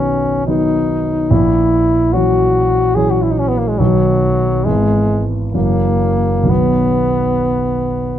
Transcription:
0.00 1.33 B1 soft
0.00 0.44 D#3 soft
0.00 0.44 F#3 soft
0.00 0.44 B3 soft
0.00 0.46 C#4 medium
0.47 1.27 D#3 soft
0.47 1.27 F#3 soft
0.47 1.28 B3 soft
0.47 1.32 D#4 medium
1.30 2.10 A#1 medium
1.30 2.14 E4 medium
2.13 2.92 E3 soft
2.13 2.92 F#3 soft
2.13 2.92 C#4 soft
2.13 2.97 F#4 medium
2.95 3.76 E3 soft
2.95 3.76 F#3 soft
2.95 3.76 C#4 soft
2.95 3.12 G#4 medium
3.10 3.24 F#4 medium
3.22 3.33 E4 soft
3.31 3.40 D#4 soft
3.39 3.49 C#4 medium
3.48 3.59 B3 soft
3.58 3.70 A#3 soft
3.68 3.80 G#3 soft
3.79 4.63 B1 soft
3.79 4.62 D#3 soft
3.79 4.66 F#3 medium
3.79 4.62 F#3 soft
3.79 4.63 B3 soft
4.65 5.52 G#1 soft
4.65 5.50 E3 soft
4.65 5.25 G#3 medium
4.65 5.51 B3 soft
5.54 6.46 F#1 soft
5.54 6.45 E3 soft
5.54 6.44 F#3 soft
5.54 6.51 A#3 medium
5.54 6.45 C#4 soft
6.43 8.18 B1 soft
6.43 8.18 D#3 soft
6.43 8.18 F#3 soft
6.43 8.18 B3 soft
6.49 8.18 B3 medium

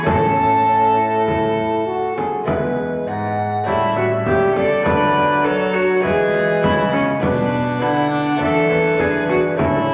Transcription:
0.03 2.28 A2 medium
0.03 2.24 A2 medium
0.03 2.43 A3 medium
0.03 2.43 C#4 medium
0.03 0.57 C#4 medium
0.03 2.44 E4 soft
0.03 2.24 A4 medium
0.03 1.88 A5 loud
0.03 frame drum medium
0.67 0.95 C#4 medium
0.97 1.86 E4 medium
1.28 frame drum medium
1.87 2.16 F#4 medium
2.16 2.47 G#4 medium
2.16 frame drum soft
2.44 3.61 G#3 soft
2.44 3.68 G#3 medium
2.44 3.62 B3 soft
2.44 3.63 E4 soft
2.44 frame drum medium
2.48 3.04 E2 soft
2.48 3.04 E2 medium
2.48 3.08 B4 medium
3.07 3.63 G#2 soft
3.07 3.66 G#2 medium
3.07 3.69 F#5 medium
3.64 4.28 A2 medium
3.64 4.23 A2 soft
3.64 4.85 G3 medium
3.64 4.80 A3 soft
3.64 4.81 C#4 soft
3.64 3.94 E4 soft
3.64 4.82 G4 soft
3.64 frame drum soft
3.68 4.56 E5 medium
3.96 4.05 F#4 medium
3.96 frame drum soft
4.26 4.85 C#3 medium
4.26 4.82 C#3 soft
4.26 4.55 G4 medium
4.26 frame drum medium
4.56 4.85 A4 medium
4.56 5.46 D5 medium
4.56 frame drum medium
4.82 6.05 F#3 medium
4.82 5.99 A3 soft
4.82 6.00 D4 soft
4.82 6.00 F#4 soft
4.82 frame drum medium
4.86 5.47 D3 medium
4.86 5.41 D3 soft
4.86 5.46 B4 medium
5.44 6.00 F#3 soft
5.44 6.05 F#3 medium
5.44 5.75 A4 medium
5.44 6.04 C#5 medium
5.74 6.03 F#4 medium
6.00 6.65 E3 medium
6.00 6.60 G#3 soft
6.00 7.22 G#3 medium
6.00 6.60 B3 soft
6.00 7.18 E4 soft
6.00 6.62 G#4 medium
6.04 6.59 E3 medium
6.04 6.91 B4 medium
6.04 frame drum soft
6.34 frame drum soft
6.63 7.18 C#3 soft
6.63 7.22 C#3 medium
6.63 6.92 E4 medium
6.63 frame drum medium
6.93 7.01 C#4 medium
6.93 frame drum soft
7.20 7.77 B2 medium
7.20 7.83 B2 medium
7.20 7.78 B3 soft
7.20 7.79 D4 soft
7.20 7.83 D4 medium
7.20 7.80 D4 medium
7.20 7.78 B4 medium
7.20 frame drum medium
7.79 8.40 D3 medium
7.79 8.37 D3 soft
7.79 8.36 B3 soft
7.79 8.24 D4 medium
7.79 8.38 D4 soft
7.79 8.10 E4 medium
7.79 8.39 F#5 medium
8.11 8.40 D4 medium
8.36 8.95 E3 soft
8.36 8.96 A3 soft
8.36 8.96 B3 soft
8.36 8.96 D4 soft
8.40 8.99 E3 medium
8.40 8.78 D4 medium
8.40 9.01 A4 medium
8.40 8.69 E5 medium
8.40 frame drum soft
8.70 9.58 B4 medium
8.70 frame drum soft
8.96 9.55 E3 soft
8.96 9.55 G#3 soft
8.96 9.56 D4 soft
8.96 9.61 D4 medium
8.96 9.57 E4 soft
8.96 9.29 G#4 medium
8.96 frame drum soft
9.00 9.61 E3 medium
9.29 9.38 F#4 medium
9.29 frame drum soft
9.56 9.94 A2 soft
9.56 9.94 A2 medium
9.56 9.94 A3 soft
9.56 9.94 C#4 soft
9.56 9.94 C#4 medium
9.56 9.94 E4 soft
9.56 9.94 A4 medium
9.56 frame drum medium
9.60 9.94 E4 medium

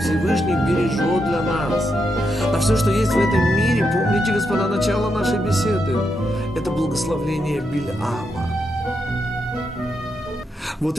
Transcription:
0.00 0.39 F1 medium
0.00 0.39 F2 medium
0.00 2.60 G#3 medium
0.00 1.19 D#4 medium
0.00 0.11 G#4 medium
0.00 0.24 G#5 medium
0.00 0.27 G#5 medium
0.00 0.27 G#6 medium
0.04 0.12 D#3 medium
0.04 0.12 C4 medium
0.04 0.12 C5 medium
0.27 0.35 D#3 medium
0.27 0.35 C4 medium
0.27 0.34 G#4 medium
0.27 0.34 C5 medium
0.27 0.49 G5 medium
0.27 0.51 G5 medium
0.27 0.33 G6 medium
0.50 1.10 C2 medium
0.50 0.95 F5 medium
0.50 0.99 F5 medium
0.50 0.97 F6 loud
0.74 0.82 D#3 medium
0.74 0.82 C4 medium
0.74 0.82 G#4 medium
0.74 0.83 C5 medium
0.98 1.05 D#3 medium
0.98 1.05 C4 medium
0.98 1.07 G#4 medium
0.98 1.07 C5 medium
0.98 1.20 G5 medium
0.98 1.22 G5 medium
0.98 1.04 G6 medium
1.22 1.81 G#1 medium
1.22 1.82 G#2 medium
1.22 3.88 C4 medium
1.22 1.66 F5 medium
1.22 1.69 F5 medium
1.22 1.68 F6 loud
1.45 1.53 F3 medium
1.45 1.53 C4 medium
1.45 1.54 G#4 medium
1.45 1.54 C5 medium
1.69 1.77 F3 medium
1.69 1.77 C4 medium
1.69 1.77 G#4 medium
1.69 1.77 C5 medium
1.69 1.91 D#5 medium
1.69 1.78 D#5 medium
1.69 1.92 D#6 loud
1.93 2.52 G#1 medium
1.93 2.53 G#2 medium
1.93 2.37 F5 medium
1.93 2.39 F5 medium
1.93 2.19 F6 loud
2.16 2.24 F3 medium
2.16 2.24 C4 medium
2.16 2.24 G#4 medium
2.16 2.24 C5 medium
2.40 2.48 F3 medium
2.40 2.48 C4 medium
2.40 2.48 G#4 medium
2.40 2.48 C5 medium
2.40 2.62 D5 medium
2.40 2.49 D5 medium
2.40 2.65 D6 medium
2.63 3.20 A1 medium
2.63 3.20 A2 medium
2.63 4.72 E3 medium
2.63 3.08 E5 medium
2.63 3.10 E5 medium
2.63 3.12 E6 loud
3.11 3.29 A3 medium
3.11 3.29 C4 medium
3.11 3.29 E4 medium
3.11 3.29 C5 medium
3.11 3.33 B5 loud
3.11 3.35 B5 medium
3.11 3.36 B6 loud
3.34 3.91 E1 medium
3.34 3.91 E2 medium
3.34 3.81 A5 medium
3.34 3.79 A5 medium
3.34 3.82 A6 loud
3.81 3.99 A3 medium
3.81 3.99 C4 medium
3.81 3.99 E4 medium
3.81 3.99 C5 medium
3.81 4.04 G5 medium
3.81 3.90 G5 medium
3.81 4.07 G6 loud
4.05 4.61 A1 medium
4.05 4.62 A2 medium
4.05 6.15 B3 medium
4.05 4.49 F#5 loud
4.05 4.52 F#5 loud
4.05 4.52 F#6 loud
4.52 4.70 F#3 medium
4.52 4.70 B3 medium
4.52 4.70 D#4 medium
4.52 4.70 B4 medium
4.52 4.60 E5 medium
4.52 4.74 E5 medium
4.52 4.75 E6 loud
4.75 5.33 A1 medium
4.75 5.33 A2 medium
4.75 5.47 D#3 medium
4.75 5.20 D#5 medium
4.75 5.23 D#5 medium
4.75 5.22 D#6 loud
5.22 5.41 F#3 medium
5.22 5.42 B3 medium
5.22 5.41 D#4 medium
5.22 5.41 B4 medium
5.22 5.45 F#5 medium
5.22 5.32 F#5 medium
5.22 5.28 F#6 loud
5.46 6.04 G1 medium
5.46 6.04 G2 medium
5.46 6.18 E3 medium
5.46 5.91 E5 medium
5.46 5.94 E5 medium
5.46 5.93 E6 medium
5.94 6.13 G3 medium
5.94 6.13 B3 medium
5.94 6.13 E4 medium
5.94 6.13 B4 medium
5.94 6.17 D5 medium
5.94 6.19 D5 medium
5.94 6.00 D6 medium
6.18 6.76 A1 medium
6.18 6.76 A2 medium
6.18 8.11 F#3 medium
6.18 6.91 C4 medium
6.18 6.66 C5 medium
6.18 6.64 C5 medium
6.18 6.65 C6 medium
6.66 6.85 F#3 medium
6.66 6.85 C4 medium
6.66 6.85 F#4 medium
6.66 6.85 A4 medium
6.66 6.89 C5 medium
6.66 6.75 C5 medium
6.66 6.90 C6 medium
6.90 7.49 B1 medium
6.90 7.49 B2 medium
6.90 8.12 D#4 soft
6.90 7.62 B4 medium
6.90 7.60 B4 medium
6.90 7.62 B5 medium
7.39 7.57 F#3 medium
7.39 7.57 D#4 medium
7.39 7.58 F#4 medium
7.57 7.65 F#5 soft
7.63 8.21 F#1 medium
7.63 7.86 F#2 medium
7.63 8.08 E5 medium
7.63 8.12 E5 medium
7.88 8.12 A2 medium
8.11 8.36 B2 soft
8.11 8.29 F#3 soft
8.11 8.30 D#4 medium
8.11 8.29 F#4 medium
8.11 8.35 A5 medium
8.11 8.23 A5 medium
8.36 8.93 E1 medium
8.36 8.93 E2 medium
8.36 8.83 G5 medium
8.83 9.02 B3 medium
8.83 9.02 B4 medium
8.83 9.01 E5 medium
8.83 9.54 F#5 medium
8.83 9.56 F#5 medium
9.08 9.64 B1 medium
9.08 9.64 B2 medium
9.55 9.73 B3 medium
9.55 9.73 B4 medium
9.55 9.63 E5 medium
9.55 9.73 E5 soft
9.55 9.66 E5 medium
9.79 10.36 B1 medium
9.79 10.36 B2 medium
9.79 10.43 D#5 medium
10.27 10.43 B3 soft
10.27 10.43 A4 medium
10.27 10.43 C5 medium

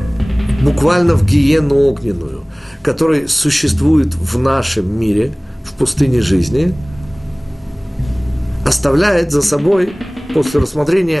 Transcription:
0.00 0.42 A1 medium
0.07 shaker medium
0.20 kick loud
0.20 snare medium
0.20 shaker medium
0.30 snare medium
0.36 snare medium
0.36 shaker soft
0.49 0.74 B1 medium
0.49 snare medium
0.58 snare medium
0.65 snare medium
0.65 shaker medium
0.77 mid tom loud
0.77 shaker medium
0.87 snare medium
0.93 mid tom loud
0.93 shaker medium
1.06 1.32 G1 medium
1.06 floor tom medium
1.06 open hi-hat medium
1.06 shaker medium
1.16 floor tom loud
1.22 floor tom loud
1.22 shaker medium
1.35 3.62 A1 medium
3.66 5.93 E1 medium
5.97 7.95 D2 medium
7.99 9.39 B1 medium
9.43 snare medium
9.59 snare medium
9.72 snare medium
9.88 snare medium
10.01 snare medium
10.17 snare medium
10.29 snare loud
10.45 snare medium
10.58 10.63 A1 loud
10.58 kick loud
10.58 crash loud
10.58 shaker medium

